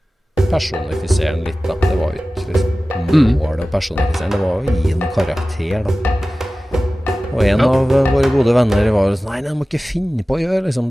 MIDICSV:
0, 0, Header, 1, 4, 480
1, 0, Start_track
1, 0, Tempo, 361011
1, 500, Time_signature, 12, 3, 24, 8
1, 4336, Tempo, 349243
1, 8176, Tempo, 333890
1, 11536, Tempo, 317125
1, 15153, End_track
2, 0, Start_track
2, 0, Title_t, "Bombo"
2, 503, Note_on_c, 9, 37, 25
2, 503, Note_on_c, 9, 43, 75
2, 636, Note_off_c, 9, 37, 0
2, 636, Note_off_c, 9, 43, 0
2, 981, Note_on_c, 9, 37, 67
2, 1114, Note_off_c, 9, 37, 0
2, 1231, Note_on_c, 9, 37, 28
2, 1364, Note_off_c, 9, 37, 0
2, 1462, Note_on_c, 9, 37, 23
2, 1462, Note_on_c, 9, 43, 86
2, 1595, Note_off_c, 9, 37, 0
2, 1595, Note_off_c, 9, 43, 0
2, 2426, Note_on_c, 9, 37, 91
2, 2426, Note_on_c, 9, 43, 88
2, 2559, Note_off_c, 9, 37, 0
2, 2559, Note_off_c, 9, 43, 0
2, 2678, Note_on_c, 9, 37, 27
2, 2811, Note_off_c, 9, 37, 0
2, 3152, Note_on_c, 9, 37, 26
2, 3285, Note_off_c, 9, 37, 0
2, 3398, Note_on_c, 9, 37, 30
2, 3398, Note_on_c, 9, 43, 90
2, 3531, Note_off_c, 9, 37, 0
2, 3531, Note_off_c, 9, 43, 0
2, 3870, Note_on_c, 9, 37, 72
2, 4003, Note_off_c, 9, 37, 0
2, 4106, Note_on_c, 9, 37, 26
2, 4239, Note_off_c, 9, 37, 0
2, 4329, Note_on_c, 9, 37, 29
2, 4329, Note_on_c, 9, 43, 88
2, 4466, Note_off_c, 9, 37, 0
2, 4466, Note_off_c, 9, 43, 0
2, 5320, Note_on_c, 9, 37, 90
2, 5320, Note_on_c, 9, 43, 89
2, 5458, Note_off_c, 9, 37, 0
2, 5458, Note_off_c, 9, 43, 0
2, 5548, Note_on_c, 9, 37, 27
2, 5686, Note_off_c, 9, 37, 0
2, 6033, Note_on_c, 9, 37, 24
2, 6170, Note_off_c, 9, 37, 0
2, 6270, Note_on_c, 9, 37, 29
2, 6270, Note_on_c, 9, 43, 90
2, 6407, Note_off_c, 9, 37, 0
2, 6407, Note_off_c, 9, 43, 0
2, 6743, Note_on_c, 9, 37, 76
2, 6880, Note_off_c, 9, 37, 0
2, 6988, Note_on_c, 9, 37, 27
2, 7126, Note_off_c, 9, 37, 0
2, 7226, Note_on_c, 9, 37, 27
2, 7364, Note_off_c, 9, 37, 0
2, 8168, Note_on_c, 9, 37, 89
2, 8168, Note_on_c, 9, 43, 89
2, 8311, Note_off_c, 9, 37, 0
2, 8311, Note_off_c, 9, 43, 0
2, 8416, Note_on_c, 9, 37, 27
2, 8560, Note_off_c, 9, 37, 0
2, 8911, Note_on_c, 9, 37, 26
2, 9055, Note_off_c, 9, 37, 0
2, 9142, Note_on_c, 9, 37, 28
2, 9142, Note_on_c, 9, 43, 85
2, 9285, Note_off_c, 9, 37, 0
2, 9285, Note_off_c, 9, 43, 0
2, 9628, Note_on_c, 9, 37, 74
2, 9772, Note_off_c, 9, 37, 0
2, 10113, Note_on_c, 9, 43, 88
2, 10257, Note_off_c, 9, 43, 0
2, 10597, Note_on_c, 9, 37, 28
2, 10741, Note_off_c, 9, 37, 0
2, 11051, Note_on_c, 9, 37, 91
2, 11051, Note_on_c, 9, 43, 86
2, 11195, Note_off_c, 9, 37, 0
2, 11195, Note_off_c, 9, 43, 0
2, 11323, Note_on_c, 9, 37, 28
2, 11467, Note_off_c, 9, 37, 0
2, 11790, Note_on_c, 9, 37, 25
2, 11941, Note_off_c, 9, 37, 0
2, 12039, Note_on_c, 9, 43, 66
2, 12190, Note_off_c, 9, 43, 0
2, 15153, End_track
3, 0, Start_track
3, 0, Title_t, "Djembe"
3, 497, Note_on_c, 9, 62, 67
3, 497, Note_on_c, 9, 63, 67
3, 497, Note_on_c, 9, 64, 59
3, 512, Note_off_c, 9, 64, 0
3, 512, Note_on_c, 9, 64, 96
3, 630, Note_off_c, 9, 62, 0
3, 630, Note_off_c, 9, 63, 0
3, 645, Note_off_c, 9, 64, 0
3, 1215, Note_on_c, 9, 62, 53
3, 1215, Note_on_c, 9, 63, 56
3, 1227, Note_off_c, 9, 63, 0
3, 1227, Note_on_c, 9, 63, 76
3, 1348, Note_off_c, 9, 62, 0
3, 1360, Note_off_c, 9, 63, 0
3, 1446, Note_on_c, 9, 62, 21
3, 1446, Note_on_c, 9, 64, 71
3, 1470, Note_off_c, 9, 64, 0
3, 1470, Note_on_c, 9, 64, 94
3, 1579, Note_off_c, 9, 62, 0
3, 1603, Note_off_c, 9, 64, 0
3, 1937, Note_on_c, 9, 62, 74
3, 1937, Note_on_c, 9, 63, 69
3, 2070, Note_off_c, 9, 62, 0
3, 2070, Note_off_c, 9, 63, 0
3, 2185, Note_on_c, 9, 63, 68
3, 2318, Note_off_c, 9, 63, 0
3, 2407, Note_on_c, 9, 62, 26
3, 2407, Note_on_c, 9, 64, 76
3, 2430, Note_off_c, 9, 64, 0
3, 2430, Note_on_c, 9, 64, 96
3, 2540, Note_off_c, 9, 62, 0
3, 2563, Note_off_c, 9, 64, 0
3, 2654, Note_on_c, 9, 62, 53
3, 2654, Note_on_c, 9, 63, 53
3, 2787, Note_off_c, 9, 62, 0
3, 2787, Note_off_c, 9, 63, 0
3, 3150, Note_on_c, 9, 63, 71
3, 3283, Note_off_c, 9, 63, 0
3, 3379, Note_on_c, 9, 62, 77
3, 3379, Note_on_c, 9, 63, 76
3, 3379, Note_on_c, 9, 64, 73
3, 3389, Note_off_c, 9, 64, 0
3, 3389, Note_on_c, 9, 64, 84
3, 3512, Note_off_c, 9, 62, 0
3, 3512, Note_off_c, 9, 63, 0
3, 3522, Note_off_c, 9, 64, 0
3, 4100, Note_on_c, 9, 62, 63
3, 4100, Note_on_c, 9, 63, 63
3, 4108, Note_off_c, 9, 63, 0
3, 4108, Note_on_c, 9, 63, 74
3, 4233, Note_off_c, 9, 62, 0
3, 4241, Note_off_c, 9, 63, 0
3, 4325, Note_on_c, 9, 62, 23
3, 4325, Note_on_c, 9, 64, 78
3, 4462, Note_off_c, 9, 62, 0
3, 4462, Note_off_c, 9, 64, 0
3, 4823, Note_on_c, 9, 62, 71
3, 4823, Note_on_c, 9, 63, 70
3, 4960, Note_off_c, 9, 62, 0
3, 4960, Note_off_c, 9, 63, 0
3, 5293, Note_on_c, 9, 62, 26
3, 5293, Note_on_c, 9, 64, 82
3, 5431, Note_off_c, 9, 62, 0
3, 5431, Note_off_c, 9, 64, 0
3, 5546, Note_on_c, 9, 62, 69
3, 5555, Note_off_c, 9, 62, 0
3, 5555, Note_on_c, 9, 62, 56
3, 5555, Note_on_c, 9, 63, 53
3, 5692, Note_off_c, 9, 62, 0
3, 5692, Note_off_c, 9, 63, 0
3, 5782, Note_on_c, 9, 62, 71
3, 5920, Note_off_c, 9, 62, 0
3, 6281, Note_on_c, 9, 62, 75
3, 6281, Note_on_c, 9, 63, 62
3, 6281, Note_on_c, 9, 64, 68
3, 6418, Note_off_c, 9, 62, 0
3, 6418, Note_off_c, 9, 63, 0
3, 6418, Note_off_c, 9, 64, 0
3, 6515, Note_on_c, 9, 64, 70
3, 6652, Note_off_c, 9, 64, 0
3, 6993, Note_on_c, 9, 62, 55
3, 6993, Note_on_c, 9, 63, 58
3, 6997, Note_off_c, 9, 62, 0
3, 6997, Note_on_c, 9, 62, 70
3, 7131, Note_off_c, 9, 63, 0
3, 7134, Note_off_c, 9, 62, 0
3, 7227, Note_on_c, 9, 62, 21
3, 7227, Note_on_c, 9, 64, 68
3, 7235, Note_off_c, 9, 62, 0
3, 7235, Note_on_c, 9, 62, 73
3, 7364, Note_off_c, 9, 64, 0
3, 7372, Note_off_c, 9, 62, 0
3, 7700, Note_on_c, 9, 62, 64
3, 7700, Note_on_c, 9, 63, 64
3, 7837, Note_off_c, 9, 62, 0
3, 7837, Note_off_c, 9, 63, 0
3, 7942, Note_on_c, 9, 64, 74
3, 8080, Note_off_c, 9, 64, 0
3, 8173, Note_on_c, 9, 62, 23
3, 8173, Note_on_c, 9, 64, 69
3, 8316, Note_off_c, 9, 62, 0
3, 8316, Note_off_c, 9, 64, 0
3, 8409, Note_on_c, 9, 62, 44
3, 8409, Note_on_c, 9, 63, 48
3, 8425, Note_off_c, 9, 62, 0
3, 8425, Note_on_c, 9, 62, 64
3, 8553, Note_off_c, 9, 63, 0
3, 8569, Note_off_c, 9, 62, 0
3, 8682, Note_on_c, 9, 62, 68
3, 8826, Note_off_c, 9, 62, 0
3, 9154, Note_on_c, 9, 62, 62
3, 9154, Note_on_c, 9, 63, 60
3, 9154, Note_on_c, 9, 64, 62
3, 9164, Note_off_c, 9, 63, 0
3, 9164, Note_on_c, 9, 63, 83
3, 9298, Note_off_c, 9, 62, 0
3, 9298, Note_off_c, 9, 64, 0
3, 9308, Note_off_c, 9, 63, 0
3, 9649, Note_on_c, 9, 63, 88
3, 9792, Note_off_c, 9, 63, 0
3, 9876, Note_on_c, 9, 62, 54
3, 9876, Note_on_c, 9, 63, 52
3, 10020, Note_off_c, 9, 62, 0
3, 10020, Note_off_c, 9, 63, 0
3, 10114, Note_on_c, 9, 63, 90
3, 10126, Note_on_c, 9, 64, 63
3, 10257, Note_off_c, 9, 63, 0
3, 10270, Note_off_c, 9, 64, 0
3, 10360, Note_on_c, 9, 62, 18
3, 10504, Note_off_c, 9, 62, 0
3, 10588, Note_on_c, 9, 63, 88
3, 10605, Note_off_c, 9, 63, 0
3, 10605, Note_on_c, 9, 62, 55
3, 10605, Note_on_c, 9, 63, 60
3, 10749, Note_off_c, 9, 62, 0
3, 10749, Note_off_c, 9, 63, 0
3, 10827, Note_on_c, 9, 63, 90
3, 10855, Note_on_c, 9, 62, 19
3, 10971, Note_off_c, 9, 63, 0
3, 10998, Note_off_c, 9, 62, 0
3, 11087, Note_on_c, 9, 64, 67
3, 11231, Note_off_c, 9, 64, 0
3, 11307, Note_on_c, 9, 62, 88
3, 11316, Note_off_c, 9, 62, 0
3, 11316, Note_on_c, 9, 62, 43
3, 11316, Note_on_c, 9, 63, 48
3, 11460, Note_off_c, 9, 62, 0
3, 11460, Note_off_c, 9, 63, 0
3, 12023, Note_on_c, 9, 64, 70
3, 12031, Note_on_c, 9, 62, 87
3, 12174, Note_off_c, 9, 64, 0
3, 12182, Note_off_c, 9, 62, 0
3, 15153, End_track
4, 0, Start_track
4, 0, Title_t, "Drums"
4, 498, Note_on_c, 9, 56, 55
4, 631, Note_off_c, 9, 56, 0
4, 995, Note_on_c, 9, 56, 45
4, 1128, Note_off_c, 9, 56, 0
4, 1226, Note_on_c, 9, 56, 36
4, 1359, Note_off_c, 9, 56, 0
4, 1708, Note_on_c, 9, 56, 46
4, 1841, Note_off_c, 9, 56, 0
4, 2185, Note_on_c, 9, 56, 49
4, 2318, Note_off_c, 9, 56, 0
4, 2431, Note_on_c, 9, 56, 49
4, 2564, Note_off_c, 9, 56, 0
4, 2909, Note_on_c, 9, 56, 50
4, 3042, Note_off_c, 9, 56, 0
4, 3391, Note_on_c, 9, 56, 66
4, 3524, Note_off_c, 9, 56, 0
4, 3857, Note_on_c, 9, 56, 49
4, 3990, Note_off_c, 9, 56, 0
4, 4102, Note_on_c, 9, 56, 44
4, 4235, Note_off_c, 9, 56, 0
4, 4584, Note_on_c, 9, 56, 42
4, 4722, Note_off_c, 9, 56, 0
4, 5335, Note_on_c, 9, 56, 51
4, 5472, Note_off_c, 9, 56, 0
4, 5811, Note_on_c, 9, 56, 45
4, 5948, Note_off_c, 9, 56, 0
4, 6282, Note_on_c, 9, 56, 56
4, 6419, Note_off_c, 9, 56, 0
4, 6756, Note_on_c, 9, 56, 44
4, 6893, Note_off_c, 9, 56, 0
4, 6997, Note_on_c, 9, 56, 39
4, 7135, Note_off_c, 9, 56, 0
4, 7941, Note_on_c, 9, 56, 44
4, 8078, Note_off_c, 9, 56, 0
4, 8177, Note_on_c, 9, 56, 50
4, 8321, Note_off_c, 9, 56, 0
4, 8680, Note_on_c, 9, 56, 45
4, 8824, Note_off_c, 9, 56, 0
4, 9163, Note_on_c, 9, 56, 55
4, 9307, Note_off_c, 9, 56, 0
4, 9649, Note_on_c, 9, 56, 45
4, 9793, Note_off_c, 9, 56, 0
4, 9881, Note_on_c, 9, 56, 39
4, 10025, Note_off_c, 9, 56, 0
4, 10364, Note_on_c, 9, 56, 45
4, 10507, Note_off_c, 9, 56, 0
4, 10845, Note_on_c, 9, 56, 46
4, 10988, Note_off_c, 9, 56, 0
4, 11083, Note_on_c, 9, 56, 52
4, 11227, Note_off_c, 9, 56, 0
4, 11554, Note_on_c, 9, 56, 45
4, 11705, Note_off_c, 9, 56, 0
4, 12034, Note_on_c, 9, 56, 74
4, 12185, Note_off_c, 9, 56, 0
4, 15153, End_track
0, 0, End_of_file